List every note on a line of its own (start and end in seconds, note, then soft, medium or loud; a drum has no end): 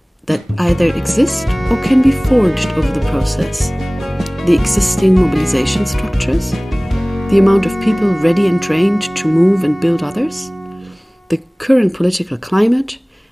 0.30 snare medium
0.49 mid tom medium
0.68 0.94 F#1 medium
0.68 0.88 F#2 medium
0.68 0.88 C#3 medium
0.68 0.89 F#3 medium
0.68 0.89 A#3 medium
0.68 0.88 A#3 medium
0.68 0.86 C#4 medium
0.68 0.88 F#4 medium
0.68 kick loud
0.68 closed hi-hat medium
0.88 1.06 F#3 soft
0.88 1.07 A#3 soft
0.88 1.09 B3 medium
0.88 1.07 C#4 medium
0.88 1.31 C#4 medium
0.88 1.08 G#4 medium
0.88 closed hi-hat medium
0.98 1.44 C#2 medium
1.06 1.26 C#3 soft
1.06 1.27 F#3 soft
1.06 1.26 A#3 medium
1.06 1.25 C#4 medium
1.06 1.28 C#4 soft
1.06 1.27 A#4 medium
1.06 snare loud
1.06 closed hi-hat medium
1.26 1.45 F#3 soft
1.26 1.45 A#3 soft
1.26 1.46 C#4 soft
1.26 1.47 E4 medium
1.26 1.50 E4 loud
1.26 1.47 C#5 medium
1.26 closed hi-hat medium
1.46 1.66 A#1 medium
1.46 1.66 F#2 medium
1.46 1.66 C#3 medium
1.46 1.66 F#3 medium
1.46 1.65 A#3 medium
1.46 1.64 C#4 medium
1.46 1.84 C#4 medium
1.46 2.06 F#4 loud
1.46 1.84 A#4 medium
1.46 kick medium
1.46 closed hi-hat medium
1.65 1.99 F#1 medium
1.65 1.85 F#3 soft
1.65 1.86 A#3 soft
1.65 1.85 C#4 soft
1.65 kick medium
1.65 closed hi-hat medium
1.85 2.05 C#3 medium
1.85 2.05 F#3 medium
1.85 2.04 A#3 medium
1.85 2.06 C#4 soft
1.85 2.04 C#4 medium
1.85 2.05 G#4 medium
1.85 snare loud
1.85 closed hi-hat medium
2.05 2.21 F#1 medium
2.05 2.24 F#3 soft
2.05 2.24 A#3 soft
2.05 2.25 A#3 medium
2.05 2.25 C#4 medium
2.05 2.25 F#4 medium
2.05 2.28 F#4 medium
2.05 closed hi-hat medium
2.24 2.49 G#1 medium
2.24 2.44 G#2 medium
2.24 2.44 D#3 medium
2.24 2.44 G#3 medium
2.24 2.45 A#3 medium
2.24 2.44 B3 medium
2.24 2.44 D#4 medium
2.24 2.86 D#4 loud
2.24 2.45 F#4 medium
2.24 2.43 A#4 medium
2.24 kick loud
2.24 closed hi-hat medium
2.44 2.62 G#3 soft
2.44 2.62 B3 soft
2.44 2.64 B3 soft
2.44 2.63 D#4 medium
2.44 2.63 G#4 medium
2.44 2.63 A#4 soft
2.44 closed hi-hat medium
2.54 3.00 A#1 medium
2.63 2.82 G#3 soft
2.63 2.82 B3 soft
2.63 2.82 D#4 soft
2.63 2.82 A#4 medium
2.63 2.80 A#4 medium
2.63 snare medium
2.63 closed hi-hat medium
2.81 3.01 G#3 soft
2.81 3.00 B3 soft
2.81 3.03 C#4 medium
2.81 3.01 D#4 soft
2.81 3.02 D#4 medium
2.81 3.01 A#4 soft
2.81 3.01 B4 medium
2.81 kick medium
2.81 closed hi-hat medium
3.01 3.19 G#1 medium
3.01 3.21 G#2 medium
3.01 3.21 D#3 medium
3.01 3.20 G#3 medium
3.01 3.20 B3 medium
3.01 3.39 B3 medium
3.01 3.18 D#4 medium
3.01 3.39 D#4 medium
3.01 3.39 A#4 medium
3.01 3.19 A#4 medium
3.01 kick medium
3.01 closed hi-hat medium
3.20 3.54 G#1 medium
3.20 3.38 G#3 soft
3.20 3.39 B3 soft
3.20 3.39 D#4 medium
3.20 3.40 A#4 medium
3.20 kick medium
3.20 closed hi-hat medium
3.39 3.60 G#3 medium
3.39 3.60 B3 medium
3.39 3.61 B3 medium
3.39 3.59 D#4 medium
3.39 3.61 G#4 medium
3.39 3.61 A#4 medium
3.39 snare loud
3.39 closed hi-hat medium
3.60 4.02 F#1 medium
3.60 3.77 F#3 soft
3.60 3.78 A#3 medium
3.60 3.80 A#3 medium
3.60 3.78 C#4 medium
3.60 3.80 F#4 medium
3.60 kick medium
3.60 closed hi-hat medium
3.78 3.98 F#2 medium
3.78 3.99 C#3 medium
3.78 3.99 F#3 medium
3.78 3.98 A#3 medium
3.78 4.00 A#3 medium
3.78 3.97 C#4 medium
3.78 4.00 F#4 medium
3.78 closed hi-hat medium
3.98 4.16 F#3 soft
3.98 4.18 A#3 medium
3.98 4.20 B3 medium
3.98 4.18 C#4 medium
3.98 4.19 G#4 medium
3.98 closed hi-hat medium
4.02 4.41 C#4 medium
4.08 4.55 F#1 medium
4.17 4.37 C#3 soft
4.17 4.38 F#3 medium
4.17 4.37 A#3 medium
4.17 4.36 C#4 medium
4.17 4.39 C#4 medium
4.17 4.38 A#4 medium
4.17 snare loud
4.17 closed hi-hat medium
4.37 4.56 F#3 soft
4.37 4.56 A#3 soft
4.37 4.56 C#4 medium
4.37 4.60 E4 medium
4.37 4.58 E4 medium
4.37 4.58 C#5 medium
4.37 closed hi-hat medium
4.56 4.74 C#2 medium
4.56 4.76 F#2 medium
4.56 4.76 C#3 medium
4.56 4.77 F#3 medium
4.56 4.76 A#3 medium
4.56 4.75 C#4 medium
4.56 4.95 C#4 medium
4.56 4.97 F#4 medium
4.56 4.95 A#4 medium
4.56 kick medium
4.56 closed hi-hat medium
4.76 5.10 A#1 medium
4.76 4.96 F#3 soft
4.76 4.97 A#3 soft
4.76 4.96 C#4 soft
4.76 kick medium
4.76 snare soft
4.76 closed hi-hat medium
4.97 5.16 C#3 medium
4.97 5.16 F#3 medium
4.97 5.15 A#3 medium
4.97 5.17 C#4 medium
4.97 5.14 C#4 medium
4.97 5.16 G#4 medium
4.97 snare loud
4.97 closed hi-hat medium
5.14 5.33 B1 medium
5.14 5.35 F#3 soft
5.14 5.35 B3 soft
5.14 5.36 B3 medium
5.14 5.35 D#4 medium
5.14 5.35 F#4 medium
5.14 kick loud
5.14 closed hi-hat medium
5.35 5.60 B1 medium
5.35 5.55 B2 medium
5.35 5.55 F#3 medium
5.35 5.55 B3 medium
5.35 5.53 D#4 medium
5.35 5.55 F#4 medium
5.35 5.56 G#4 loud
5.35 closed hi-hat medium
5.54 5.74 F#3 soft
5.54 5.75 B3 medium
5.54 5.74 B3 soft
5.54 5.74 D#4 soft
5.54 6.13 F#4 medium
5.54 5.75 G#4 medium
5.54 closed hi-hat medium
5.65 6.11 C#2 medium
5.74 5.94 B2 medium
5.74 5.94 F#3 medium
5.74 5.93 B3 medium
5.74 5.94 D#4 soft
5.74 5.92 D#4 medium
5.74 5.94 A#4 medium
5.74 snare loud
5.74 closed hi-hat medium
5.93 6.12 F#3 soft
5.93 6.13 B3 soft
5.93 6.13 D#4 soft
5.93 6.14 D#4 medium
5.93 6.13 B4 medium
5.93 kick medium
5.93 closed hi-hat medium
6.13 6.30 B1 medium
6.13 6.33 B2 medium
6.13 6.33 F#3 medium
6.13 6.32 B3 medium
6.13 6.31 D#4 loud
6.13 6.51 D#4 medium
6.13 6.50 A#4 medium
6.13 kick medium
6.13 closed hi-hat medium
6.32 6.66 B1 medium
6.32 6.51 F#3 soft
6.32 6.51 B3 medium
6.32 6.52 D#4 medium
6.32 kick medium
6.32 snare soft
6.32 closed hi-hat medium
6.51 6.71 B2 medium
6.51 6.72 F#3 medium
6.51 6.70 B3 medium
6.51 6.72 B3 medium
6.51 6.70 D#4 medium
6.51 6.71 G#4 medium
6.51 snare loud
6.51 closed hi-hat medium
6.71 6.88 E1 medium
6.71 6.92 F#3 soft
6.71 6.89 A#3 medium
6.71 6.91 B3 medium
6.71 6.91 D#4 medium
6.71 6.91 F#4 medium
6.71 kick medium
6.71 open hi-hat medium
6.88 10.89 F#1 medium
6.88 10.89 F#2 medium
6.88 10.93 C#3 medium
6.88 8.04 A#3 medium
6.88 kick loud
6.88 crash medium
6.92 10.95 F#3 medium
6.92 10.96 A#3 medium
6.92 10.80 F#4 medium
6.97 10.99 C#4 medium
7.89 cross-stick medium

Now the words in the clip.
that either exist or can be forged over the process. The existing mobilization structures, the amount of people ready and trained to move and build others, the current political climate,